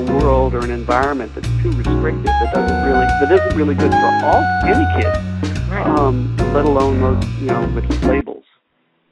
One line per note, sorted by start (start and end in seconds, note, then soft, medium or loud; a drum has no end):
0.00 0.18 D#2 medium
0.07 0.20 C#3 medium
0.07 0.20 F#3 soft
0.07 0.20 B3 medium
0.07 0.20 F4 medium
0.07 ride soft
0.19 0.59 B1 medium
0.19 ride medium
0.60 1.01 C2 medium
0.60 hi-hat pedal soft
0.60 ride medium
0.89 snare soft
1.02 1.42 C#2 medium
1.02 ride medium
1.43 1.83 A#1 medium
1.43 hi-hat pedal medium
1.43 ride medium
1.72 ride soft
1.84 2.25 B1 medium
1.84 2.11 D#3 medium
1.84 2.10 G#3 soft
1.84 2.11 C#4 soft
1.84 2.11 F#4 medium
1.84 ride medium
2.26 2.52 C#2 medium
2.26 2.44 G#5 medium
2.26 hi-hat pedal soft
2.26 ride medium
2.44 2.55 F5 medium
2.53 3.07 F3 medium
2.53 3.07 F#3 medium
2.53 3.07 B3 medium
2.53 3.07 A#4 medium
2.53 2.94 F#5 medium
2.53 muted upright bass stroke soft
2.53 ride soft
2.66 2.81 D#2 medium
2.66 ride medium
2.81 2.95 B1 soft
2.94 3.08 A#1 medium
2.94 3.38 F#5 medium
3.09 3.49 F2 medium
3.09 hi-hat pedal medium
3.09 ride medium
3.36 3.50 D#5 medium
3.36 ride soft
3.50 3.90 F#2 medium
3.50 ride medium
3.78 4.30 D#3 medium
3.78 4.30 G#3 medium
3.78 4.30 C#4 medium
3.78 4.31 F#4 medium
3.78 snare soft
3.90 4.31 G#2 medium
3.90 4.23 G#5 medium
3.90 hi-hat pedal soft
3.90 ride medium
4.19 4.61 F#5 medium
4.19 ride soft
4.32 4.72 F#2 medium
4.32 ride medium
4.60 4.73 D#3 medium
4.60 4.74 G#3 soft
4.60 4.74 C#4 medium
4.60 4.74 D#4 medium
4.60 5.00 F#5 medium
4.60 kick medium
4.60 ride medium
4.73 5.13 F2 medium
4.73 hi-hat pedal medium
5.01 5.16 D#5 medium
5.01 ride soft
5.13 5.54 F#2 medium
5.13 ride medium
5.43 snare medium
5.55 5.96 B1 medium
5.55 hi-hat pedal soft
5.55 ride medium
5.84 5.96 D#3 medium
5.84 5.97 G#3 medium
5.84 5.97 C#4 medium
5.84 5.97 F#4 medium
5.96 6.37 A#1 medium
5.96 ride medium
6.38 6.78 G#1 medium
6.38 6.64 C#3 medium
6.38 6.64 F#3 medium
6.38 6.64 B3 medium
6.38 6.64 F4 medium
6.38 hi-hat pedal medium
6.38 ride medium
6.66 ride soft
6.80 7.20 F#1 medium
6.80 snare soft
6.80 ride medium
7.07 kick medium
7.21 7.61 A#1 medium
7.21 hi-hat pedal medium
7.21 ride medium
7.49 7.61 C#3 medium
7.49 7.61 F#3 medium
7.49 7.61 B3 medium
7.49 7.61 F4 medium
7.49 ride soft
7.62 8.03 B1 medium
7.62 mid tom soft
7.90 snare medium
8.02 8.21 C#2 medium
8.02 8.21 D#3 medium
8.02 8.21 G#3 medium
8.02 8.21 C#4 medium
8.02 8.21 F4 medium
8.02 hi-hat pedal medium
8.02 mid tom medium